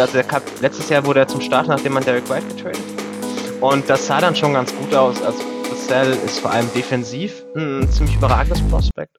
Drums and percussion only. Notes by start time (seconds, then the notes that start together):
0.08 snare, closed hi-hat, shaker
0.22 shaker
0.32 open hi-hat, shaker
0.47 snare, closed hi-hat, shaker
0.56 closed hi-hat, shaker
0.81 snare, open hi-hat, shaker
0.95 closed hi-hat, shaker
1.04 snare, closed hi-hat, shaker
1.29 open hi-hat, shaker
1.36 closed hi-hat
1.43 closed hi-hat, shaker
1.53 closed hi-hat, shaker
1.77 snare, open hi-hat, shaker
1.92 closed hi-hat, shaker
2.02 snare, closed hi-hat, shaker
2.16 shaker
2.26 open hi-hat, shaker
2.41 closed hi-hat, shaker
2.50 closed hi-hat, shaker
2.74 snare, open hi-hat, shaker
2.89 closed hi-hat, shaker
2.98 snare, closed hi-hat, shaker
3.13 open hi-hat
3.22 open hi-hat, shaker
3.30 closed hi-hat
3.37 snare, closed hi-hat, shaker
3.47 closed hi-hat, shaker
3.71 snare, open hi-hat, shaker
3.86 closed hi-hat, shaker
3.95 snare, closed hi-hat, shaker
4.10 shaker
4.19 snare, open hi-hat, shaker
4.34 closed hi-hat, shaker
4.43 snare, closed hi-hat, shaker
4.68 snare, open hi-hat, shaker
4.82 closed hi-hat, shaker
4.92 snare, closed hi-hat, shaker
5.16 snare, open hi-hat, shaker
5.23 closed hi-hat
5.31 closed hi-hat, shaker
5.40 snare, closed hi-hat, shaker
5.64 snare, open hi-hat, shaker
5.79 closed hi-hat, shaker
5.89 snare, closed hi-hat, shaker
6.03 snare, shaker
6.13 snare, open hi-hat, shaker
6.28 snare, closed hi-hat, shaker
6.37 snare, closed hi-hat, shaker
6.52 snare, shaker
6.61 snare, open hi-hat, shaker
6.76 snare, closed hi-hat, shaker
7.82 kick, closed hi-hat, crash, shaker
7.97 closed hi-hat, shaker
8.06 snare, closed hi-hat, open hi-hat, shaker
8.21 snare, closed hi-hat, shaker
8.30 kick, snare, clap, closed hi-hat, shaker
8.45 shaker
8.55 closed hi-hat, open hi-hat, shaker
8.69 snare, closed hi-hat, shaker
8.79 kick, closed hi-hat, shaker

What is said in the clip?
Also kam, letztes Jahr wurde er zum Start, nachdem man Derek White getradet hat. Und das sah dann schon ganz gut aus. Also Vassell ist vor allem defensiv ein ziemlich überragendes Prospekt.